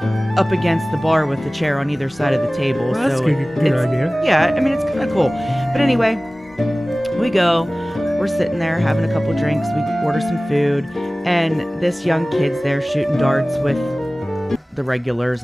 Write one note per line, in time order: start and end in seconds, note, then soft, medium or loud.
0.00 1.08 A2 medium
0.00 0.52 G3 medium
0.00 0.52 C4 medium
0.00 0.52 E4 medium
0.00 0.31 G5 medium
0.30 1.39 A5 loud
0.56 1.33 G3 medium
0.56 1.34 C4 medium
0.56 1.34 E4 medium
1.10 2.17 E3 medium
1.37 2.15 G3 medium
1.37 2.15 C4 medium
1.37 2.15 E4 medium
2.19 3.26 E3 medium
2.19 2.55 C4 medium
2.19 2.55 D4 soft
2.19 2.55 G#4 medium
2.19 2.50 D5 loud
2.48 3.02 C5 medium
2.74 3.52 C4 medium
2.74 3.52 D4 medium
2.74 3.52 G#4 medium
3.29 4.35 E3 medium
3.29 3.55 A#4 medium
3.55 4.34 C4 medium
3.55 4.34 D4 medium
3.55 4.34 G#4 medium
3.55 3.85 D5 medium
3.84 4.14 E5 medium
4.12 4.67 D#5 medium
4.38 5.45 F2 medium
4.38 4.89 D#3 medium
4.38 4.89 A3 medium
4.38 4.89 D4 medium
4.65 4.95 D5 medium
4.93 5.71 D#3 medium
4.93 5.71 A3 medium
4.93 5.71 D4 medium
4.93 5.22 C5 medium
5.21 6.30 F5 loud
5.48 6.00 C3 medium
5.75 6.53 F#3 medium
5.75 6.53 A#3 medium
5.75 6.53 D#4 medium
6.58 7.64 A#2 medium
6.58 6.93 F3 medium
6.58 6.93 A3 medium
6.58 6.93 D4 medium
6.58 6.71 D5 loud
6.86 7.36 C5 loud
7.12 7.90 F3 medium
7.12 7.90 A3 soft
7.12 7.90 D4 medium
7.67 8.73 F2 medium
7.67 7.99 A#4 medium
7.94 8.72 F3 medium
7.94 8.72 A3 medium
7.94 8.72 D4 medium
7.94 8.53 D5 loud
8.52 8.78 C5 medium
8.76 9.83 A2 medium
8.76 9.27 G3 medium
8.76 9.27 C#4 medium
8.76 9.27 E4 medium
8.80 9.04 C#5 medium
9.07 9.31 C#5 medium
9.31 9.83 G3 soft
9.31 9.84 C#4 medium
9.31 9.84 E4 medium
9.31 9.63 E5 loud
9.62 10.69 F5 loud
9.86 10.92 F3 medium
9.86 10.02 A3 medium
9.86 10.02 C4 medium
9.86 10.02 E4 medium
10.13 10.91 A3 medium
10.13 10.91 C4 medium
10.95 12.01 G3 medium
10.95 11.45 D4 medium
10.95 11.45 F4 soft
10.95 11.46 A#4 medium
11.49 12.04 D4 medium
11.49 12.04 F4 soft
11.49 12.04 A#4 medium
12.04 12.56 D3 medium
12.08 12.33 A#4 medium
12.31 13.09 B3 medium
12.31 13.09 E4 medium
12.31 13.09 F#4 medium
12.31 12.59 C5 medium
12.62 12.87 C#5 medium
12.88 13.14 D5 medium
13.13 14.20 C3 medium
13.13 13.63 F3 medium
13.13 13.64 A#3 medium
13.13 13.64 D#4 medium
13.17 13.42 D#5 medium
13.43 13.69 D5 medium
13.67 14.22 F3 medium
13.67 14.22 A#3 medium
13.67 14.22 D#4 medium
13.73 13.97 C5 medium
13.98 14.23 A#4 medium
14.22 14.56 G2 medium
14.27 14.51 A4 medium
14.50 14.56 A#3 medium
14.50 14.56 F4 medium
14.50 14.56 G#4 medium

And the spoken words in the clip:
up against the bar with the chair on either side of the table. well, that's so a good, good idea. yeah, I mean it's kind of cool. But anyway, we go. We're sitting there having a couple drinks. We order some food, and this young kid's there shooting darts with the regulars.